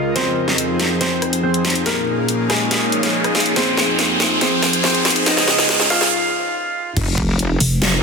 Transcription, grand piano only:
0.16 0.92 C4 medium
0.16 0.92 C5 medium
1.01 1.36 C4 medium
1.01 1.36 C5 medium
1.43 1.79 C4 medium
1.43 1.79 C5 medium
1.86 2.41 A#3 medium
1.86 2.41 A#4 medium
2.50 3.48 G#3 medium
2.50 3.48 G#4 medium
3.56 4.33 C4 medium
3.56 4.33 C5 medium
4.41 4.77 C4 medium
4.41 4.77 C5 medium
4.84 5.19 C4 medium
4.84 5.19 C5 medium
5.26 5.82 D#4 medium
5.26 5.82 D#5 medium
5.90 6.88 F4 medium
5.90 6.88 F5 medium

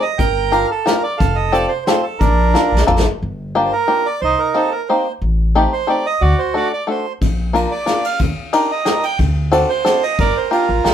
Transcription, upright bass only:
0.19 0.63 G1 medium
1.20 1.64 F1 loud
2.21 2.54 A#1 medium
2.72 2.87 A#1 medium
2.88 3.04 A1 medium
3.06 3.20 G1 medium
3.23 3.66 G1 medium
4.22 4.33 C2 medium
5.22 5.65 A1 medium
6.21 6.33 D2 medium
7.21 7.64 A#1 medium
8.20 8.31 D#2 medium
9.19 9.62 D2 medium
10.19 10.30 G1 medium
10.69 10.83 A1 medium
10.85 10.94 A#1 medium

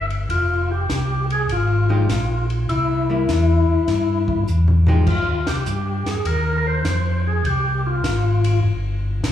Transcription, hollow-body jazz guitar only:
1.89 2.06 F3 medium
1.89 2.07 G#3 medium
1.89 2.07 D#4 medium
1.89 2.07 G4 medium
3.10 3.26 G3 medium
3.10 3.27 A#3 medium
3.10 3.27 E4 medium
4.88 5.05 F3 medium
4.88 5.05 G#3 medium
4.88 5.05 D#4 medium
4.88 5.05 G4 medium

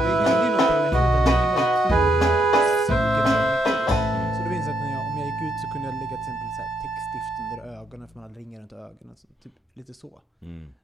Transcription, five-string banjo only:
0.25 0.43 B3 medium
0.25 0.44 C4 soft
0.25 0.44 E4 soft
0.25 0.44 A4 medium
0.58 0.77 B3 medium
0.58 0.77 C4 medium
0.58 0.77 E4 medium
0.58 0.77 A4 medium
1.26 1.43 B3 medium
1.26 1.43 D#4 soft
1.26 1.43 F#4 medium
1.26 1.43 B4 medium
1.56 1.75 B3 medium
1.56 1.75 D#4 medium
1.56 1.74 F#4 medium
1.56 1.75 B4 medium
2.21 2.39 D4 medium
2.21 2.39 E4 soft
2.21 2.39 G#4 soft
2.21 2.39 B4 medium
2.53 2.72 D4 medium
2.53 2.72 E4 medium
2.53 2.73 G#4 medium
2.53 2.73 B4 medium
3.25 3.47 C4 soft
3.25 3.47 E4 medium
3.25 3.47 A4 soft
3.25 3.47 B4 medium
3.65 3.86 C4 medium
3.65 3.87 E4 medium
3.65 3.89 A4 medium
3.65 3.90 B4 medium
3.87 8.22 C4 medium
3.87 8.22 E4 medium
3.87 8.23 A4 medium
3.91 8.24 B4 medium

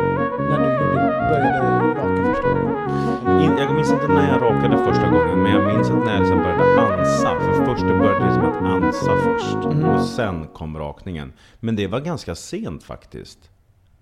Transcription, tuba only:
0.00 0.20 F#1 medium
0.38 0.61 C#2 medium
0.79 1.01 F#1 loud
1.20 1.42 A#1 medium
1.62 1.84 B1 loud
2.02 2.25 F#2 medium
2.44 2.66 F#1 loud
2.86 3.08 C#2 medium
3.27 3.49 F#2 loud
3.67 3.90 C#2 medium
4.08 4.31 F#2 loud
4.48 4.71 C#2 medium
4.89 5.12 B1 loud
5.31 5.54 F#2 loud
5.72 5.94 B1 loud
6.13 6.36 F#2 medium
6.55 6.77 F#1 medium
6.96 7.19 C#2 medium
7.38 7.60 F#1 medium
7.78 8.01 F#2 loud
8.19 8.41 B1 loud
8.60 8.83 F#2 medium
9.00 9.23 F#1 loud
9.43 9.61 G#1 medium
9.64 9.82 F#1 medium
9.84 10.03 F#1 loud

